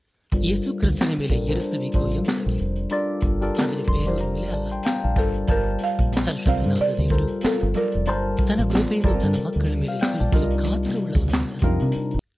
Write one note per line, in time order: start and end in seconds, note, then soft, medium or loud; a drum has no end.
0.32 0.59 G1 medium
0.32 1.08 G3 medium
0.32 1.08 D4 medium
0.32 1.08 F4 medium
0.32 1.08 A4 medium
0.32 1.08 A#4 medium
0.32 1.09 C5 medium
0.32 kick medium
0.32 closed hi-hat medium
0.63 closed hi-hat medium
0.83 0.94 D2 medium
0.83 kick medium
0.83 closed hi-hat soft
0.97 snare loud
0.97 closed hi-hat medium
1.02 clap medium
1.18 muted fingered electric bass stroke soft
1.26 1.44 G3 medium
1.26 1.44 D4 medium
1.26 kick medium
1.26 closed hi-hat medium
1.30 1.56 A#1 medium
1.30 1.44 F4 medium
1.30 1.44 A4 medium
1.30 1.44 A#4 medium
1.30 1.44 D5 medium
1.48 1.84 G3 medium
1.48 1.84 D4 medium
1.48 1.85 F4 medium
1.48 1.85 A4 medium
1.48 1.85 A#4 medium
1.48 1.85 C5 medium
1.48 snare soft
1.48 closed hi-hat soft
1.60 closed hi-hat medium
1.92 2.21 A1 medium
1.92 2.69 G3 medium
1.92 2.69 D4 medium
1.92 2.69 F4 medium
1.92 2.70 A4 medium
1.92 2.70 A#4 medium
1.92 2.70 C5 medium
1.92 kick medium
1.92 closed hi-hat medium
2.11 closed hi-hat soft
2.25 snare medium
2.25 closed hi-hat medium
2.29 clap medium
2.46 2.57 A#1 medium
2.58 2.85 F1 medium
2.58 closed hi-hat medium
2.76 closed hi-hat soft
2.90 3.28 G3 medium
2.90 3.28 D4 medium
2.90 3.28 F4 medium
2.90 3.29 A4 medium
2.90 3.29 A#4 medium
2.90 3.29 D5 loud
2.90 closed hi-hat medium
3.21 3.49 G1 medium
3.21 kick medium
3.21 closed hi-hat medium
3.41 3.88 G3 medium
3.41 3.88 D4 medium
3.41 3.88 F4 medium
3.41 3.89 A4 medium
3.41 3.89 A#4 medium
3.41 3.89 D5 medium
3.41 closed hi-hat soft
3.55 snare loud
3.55 closed hi-hat medium
3.60 clap medium
3.84 4.53 F1 medium
3.84 4.18 C6 medium
3.84 kick medium
3.84 closed hi-hat medium
4.06 5.04 G3 medium
4.06 5.04 D4 medium
4.06 5.04 F4 medium
4.06 5.05 G4 medium
4.06 5.05 A#4 medium
4.06 5.05 C5 medium
4.06 closed hi-hat soft
4.18 4.50 A#5 medium
4.18 closed hi-hat medium
4.50 4.79 A1 medium
4.50 4.70 D5 soft
4.50 4.70 A5 medium
4.50 closed hi-hat medium
4.69 4.84 G5 medium
4.69 4.84 C6 medium
4.69 closed hi-hat soft
4.83 5.03 F5 medium
4.83 5.02 G5 medium
4.83 5.02 A#5 medium
4.83 snare medium
4.83 closed hi-hat medium
4.87 clap medium
5.04 5.17 A#1 medium
5.04 5.16 D5 soft
5.04 5.16 F5 medium
5.04 5.34 A5 soft
5.16 5.43 G1 medium
5.16 5.43 G3 medium
5.16 5.43 D4 medium
5.16 5.43 F4 medium
5.16 5.44 A4 medium
5.16 5.48 A4 medium
5.16 5.44 A#4 medium
5.16 5.44 C5 medium
5.16 5.47 D5 medium
5.16 kick medium
5.16 closed hi-hat medium
5.34 closed hi-hat soft
5.48 5.75 G1 loud
5.48 6.24 G3 loud
5.48 6.24 F4 medium
5.48 6.24 A#4 medium
5.48 5.65 A#4 medium
5.48 6.25 C5 loud
5.48 6.24 A5 medium
5.48 kick loud
5.48 closed hi-hat medium
5.48 muted conga soft
5.48 low conga medium
5.79 closed hi-hat medium
5.79 muted conga soft
5.84 6.47 F5 medium
5.99 6.26 A#1 medium
5.99 kick medium
5.99 closed hi-hat soft
6.13 muted nylon-string guitar stroke soft
6.13 closed hi-hat medium
6.13 muted conga soft
6.13 high conga medium
6.17 snare loud
6.17 clap loud
6.42 6.97 G3 medium
6.42 6.97 F4 medium
6.42 kick medium
6.42 closed hi-hat medium
6.46 6.61 C2 medium
6.46 6.69 C4 medium
6.46 6.70 F4 medium
6.46 6.97 A4 medium
6.46 6.98 A#4 medium
6.46 6.70 A#4 medium
6.46 6.98 C5 medium
6.46 6.80 F5 medium
6.46 muted conga soft
6.46 high conga medium
6.46 low conga medium
6.63 6.76 G2 loud
6.63 closed hi-hat medium
6.75 closed hi-hat medium
6.75 muted conga soft
6.80 7.46 D5 medium
6.80 muted fingered electric bass stroke soft
6.95 7.24 D2 medium
6.95 closed hi-hat soft
7.08 7.62 G3 medium
7.08 7.62 F4 medium
7.08 7.62 A4 medium
7.08 7.62 A#4 medium
7.08 kick medium
7.08 closed hi-hat medium
7.08 muted conga soft
7.08 high conga medium
7.12 7.63 C5 medium
7.27 closed hi-hat soft
7.41 7.66 C4 medium
7.41 7.66 F4 medium
7.41 7.77 A4 medium
7.41 7.67 A#4 medium
7.41 muted fingered electric bass stroke soft
7.41 snare loud
7.41 closed hi-hat medium
7.45 clap medium
7.61 7.73 G1 medium
7.61 closed hi-hat soft
7.74 8.00 G3 medium
7.74 8.01 F4 medium
7.74 8.01 A4 medium
7.74 8.01 A#4 medium
7.74 8.36 A#4 medium
7.74 8.01 D5 medium
7.74 closed hi-hat medium
7.74 muted conga soft
7.74 high conga medium
7.74 low conga medium
7.92 8.08 F1 medium
7.92 closed hi-hat soft
8.06 8.34 G1 loud
8.06 8.82 G3 loud
8.06 8.82 F4 loud
8.06 8.83 A#4 medium
8.06 8.83 C5 loud
8.06 8.82 A5 medium
8.06 closed hi-hat medium
8.06 low conga soft
8.37 kick medium
8.37 closed hi-hat medium
8.37 muted conga soft
8.59 8.85 A1 medium
8.59 closed hi-hat soft
8.70 muted nylon-string guitar stroke soft
8.70 closed hi-hat medium
8.70 muted conga soft
8.70 high conga medium
8.75 snare loud
8.75 clap loud
9.00 9.55 G3 medium
9.00 9.27 C4 medium
9.00 9.55 F4 medium
9.00 kick loud
9.00 closed hi-hat medium
9.05 9.19 G1 medium
9.05 9.27 F4 medium
9.05 9.56 A4 medium
9.05 9.56 A#4 medium
9.05 9.28 A#4 medium
9.05 9.56 D5 medium
9.05 high conga medium
9.05 low conga medium
9.21 9.34 G2 medium
9.21 closed hi-hat soft
9.34 muted fingered electric bass stroke soft
9.34 closed hi-hat medium
9.34 muted conga soft
9.53 9.81 D2 medium
9.53 closed hi-hat soft
9.66 closed hi-hat medium
9.66 high conga soft
9.86 10.01 C5 medium
9.86 10.00 F5 medium
9.86 closed hi-hat soft
9.99 10.19 D5 medium
9.99 10.18 G5 medium
9.99 snare medium
9.99 closed hi-hat medium
10.03 clap medium
10.20 10.31 A#1 medium
10.20 10.50 D5 soft
10.20 10.50 A5 medium
10.32 10.85 C2 medium
10.32 11.37 C3 medium
10.32 11.37 G3 medium
10.32 11.37 D4 medium
10.32 10.52 D#4 medium
10.32 11.37 D#4 medium
10.32 11.37 F4 medium
10.32 10.53 F4 medium
10.32 11.38 A#4 medium
10.32 10.53 A#4 medium
10.32 kick loud
10.32 closed hi-hat medium
10.32 high conga medium
10.32 low conga medium
10.51 closed hi-hat soft
10.64 closed hi-hat medium
10.64 muted conga soft
10.64 low conga medium
10.83 snare soft
10.83 closed hi-hat soft
10.95 closed hi-hat medium
11.15 11.42 D2 medium
11.15 kick medium
11.15 closed hi-hat soft
11.28 muted nylon-string guitar stroke soft
11.28 closed hi-hat medium
11.28 muted conga soft
11.28 high conga medium
11.33 snare loud
11.33 clap loud
11.59 11.77 F2 medium
11.59 12.13 C3 medium
11.59 12.13 G3 medium
11.59 12.14 D4 medium
11.59 11.85 D#4 medium
11.59 kick loud
11.59 closed hi-hat medium
11.59 muted conga soft
11.59 high conga medium
11.59 low conga medium
11.63 12.14 D#4 medium
11.63 12.14 F4 medium
11.63 11.86 F4 medium
11.63 12.14 A#4 medium
11.63 11.86 A#4 medium
11.80 11.92 C3 loud
11.80 closed hi-hat soft
11.92 muted fingered electric bass stroke soft
11.92 closed hi-hat medium
12.11 12.19 G1 medium
12.11 closed hi-hat soft